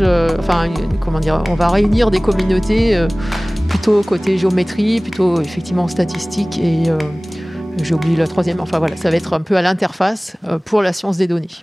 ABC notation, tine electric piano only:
X:1
M:4/4
L:1/16
Q:"Swing 16ths" 1/4=128
K:Em
V:1 name="Tine electric piano"
[G,A,DE]3 [G,A,DE]12- [G,A,DE] | [G,A,DE]3 [G,A,DE]12- [G,A,DE] | [E,,G,B,DF]3 [E,,G,B,DF]12- [E,,G,B,DF] | [E,,G,B,DF]3 [E,,G,B,DF]12- [E,,G,B,DF] |
[E,,G,B,DF]3 [E,,G,B,DF]12- [E,,G,B,DF] |]